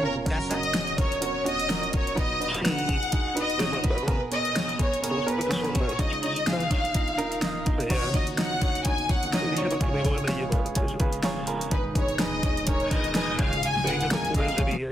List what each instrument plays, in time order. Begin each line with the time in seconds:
Already playing: grand piano C#3 G#3 C#4 F4 A#4 C#5
0.02 grand piano C#4 F4 A#4, violin section A#4
0.26 grand piano F#2 C#3 C#4 F#4 A#4, violin section A#4, kick, closed hi-hat
0.50 grand piano C#4 F#4 A#4, violin section D#5, closed hi-hat
0.63 closed hi-hat
0.73 grand piano C#4 F#4 G#4, snare, closed hi-hat
0.87 closed hi-hat
0.97 grand piano C#4 F#4 A#4, violin section C#5, kick, closed hi-hat
1.12 closed hi-hat
1.21 grand piano C#4 F#4 A#4, violin section C#5, closed hi-hat
1.44 grand piano C#4 F#4 C#5, violin section D#5, closed hi-hat
1.60 closed hi-hat
1.68 grand piano C#4 F#4 A#4, snare, closed hi-hat
1.83 closed hi-hat
1.93 grand piano C#4 F#4 A#4, violin section C#5, kick, closed hi-hat
2.07 closed hi-hat
2.15 grand piano B2 F#3 D#4 F#4 B4, kick, closed hi-hat
2.20 violin section D#5
2.40 grand piano D#4 F#4 B4, violin section D#5, closed hi-hat
2.54 closed hi-hat
2.63 grand piano D#4 F#4 B4, snare, closed hi-hat
2.68 violin section F#5
2.79 closed hi-hat
2.87 grand piano D#4 F#4 G#4, kick, closed hi-hat
3.03 closed hi-hat
3.11 grand piano D#4 F#4 G#4, kick, closed hi-hat
3.35 grand piano D#4 F#4 B4, closed hi-hat
3.40 violin section D#5
3.50 closed hi-hat
3.60 grand piano D#4 F#4 C#5, snare, closed hi-hat
3.73 closed hi-hat
3.83 grand piano D#4 F#4 B4, kick, closed hi-hat
3.87 violin section B4
3.98 closed hi-hat
4.06 grand piano B2 B3 G#4 A#4, violin section B4, kick, closed hi-hat
4.31 grand piano B3 G#4 C#5, violin section D#5, closed hi-hat
4.45 closed hi-hat
4.55 grand piano B3 G#4 C#5, snare, closed hi-hat
4.69 closed hi-hat
4.79 grand piano B3 G#4 B4, violin section C#5, kick, closed hi-hat
4.94 closed hi-hat
5.02 grand piano B3 G#4 A#4, violin section C#5, closed hi-hat
5.26 grand piano B3 G#4 A#4, violin section B4, closed hi-hat
5.41 closed hi-hat
5.49 grand piano B3 G#4 C#5, snare, closed hi-hat
5.64 closed hi-hat
5.74 grand piano B3 G#4 C#5, violin section C#5, kick, closed hi-hat
5.89 closed hi-hat
5.99 grand piano C#3 G#3 D#4 F4 C#5, violin section D#5, kick, closed hi-hat
6.13 closed hi-hat
6.22 grand piano D#4 F4 C#5, violin section D#5, closed hi-hat
6.36 closed hi-hat
6.46 grand piano D#4 F4 G#4, violin section F5, snare, closed hi-hat
6.60 closed hi-hat
6.70 grand piano D#4 F4 C#5, kick, closed hi-hat
6.85 closed hi-hat
6.94 grand piano D#4 F4 D#5, kick, closed hi-hat
7.08 closed hi-hat
7.18 grand piano D#4 F4 A#4, closed hi-hat
7.32 closed hi-hat
7.41 grand piano D#4 F4 D#5, snare, closed hi-hat
7.65 grand piano D#4 F4 D#5, kick, closed hi-hat
7.80 closed hi-hat
7.89 grand piano D#2 A#2 D#4 F#4 C#5, tonewheel organ C#3 A#3 D#4 F#4, violin section C#5, kick, closed hi-hat, crash
8.13 grand piano D#4 F#4 C#5, violin section D#5, kick, closed hi-hat
8.27 closed hi-hat
8.37 grand piano D#4 F#4 D#5, violin section F#5, snare, closed hi-hat
8.62 grand piano D#4 F#4 C#5, kick, closed hi-hat
8.75 closed hi-hat
8.85 grand piano D#4 F#4 C#5, violin section G#5, kick, closed hi-hat
8.98 closed hi-hat
9.09 grand piano D#4 F#4 C#5, violin section F#5, kick, closed hi-hat
9.23 closed hi-hat
9.33 grand piano D#4 F#4 C#5, violin section D#5, snare, closed hi-hat
9.57 grand piano D#4 F#4 C#5, violin section C#5, closed hi-hat
9.71 closed hi-hat
9.81 grand piano C#2 G#2 F4 G#4 C#5, tonewheel organ G#3 F4 G#4, kick, closed hi-hat
10.05 grand piano F4 G#4 C#5, kick, closed hi-hat
10.18 closed hi-hat
10.28 grand piano F4 G#4 C#5, snare, closed hi-hat
10.52 grand piano F4 G#4 B4 F5, kick, closed hi-hat
10.66 closed hi-hat
10.75 grand piano F4 G#4 C#5 G#5, kick, closed hi-hat
10.88 closed hi-hat
10.99 grand piano F4 G#4 B4 G#5, kick, closed hi-hat
11.13 closed hi-hat
11.23 grand piano F4 G#4 C#5 A#5, snare, closed hi-hat
11.47 grand piano F4 G#4 A#4 B5, closed hi-hat
11.61 closed hi-hat
11.71 grand piano G#2 D#3 D#4 G#4 B4, tonewheel organ B2 D#4, violin section B4, kick, closed hi-hat
11.95 grand piano D#4 G#4 B4, violin section C#5, kick, closed hi-hat
12.08 closed hi-hat
12.19 grand piano D#4 G#4 B4, violin section D#5, snare, closed hi-hat
12.43 grand piano D#4 G#4 C#5, kick, closed hi-hat
12.57 closed hi-hat
12.67 grand piano D#4 G#4 A#4, violin section C#5, kick, closed hi-hat
12.80 closed hi-hat
12.90 grand piano D#4 G#4 B4, violin section D#5, kick, closed hi-hat
13.04 closed hi-hat
13.15 grand piano D#4 G#4 B4, violin section D#5, snare, closed hi-hat
13.38 grand piano C#2 G#2 F4 G#4 C#5, tonewheel organ C#3 G#3 F4, violin section F5, kick, closed hi-hat
13.53 closed hi-hat
13.63 violin section G#5, closed hi-hat
13.76 snare
13.86 grand piano F4 G#4 B4, violin section F#5, closed hi-hat
14.01 closed hi-hat
14.11 grand piano F4 G#4 A#4, violin section G#5, snare, closed hi-hat
14.25 closed hi-hat
14.35 grand piano F4 G#4 D#5, violin section F5, kick, closed hi-hat
14.48 closed hi-hat
14.58 grand piano F4 G#4 C#5, kick, closed hi-hat, high tom
14.71 closed hi-hat, high tom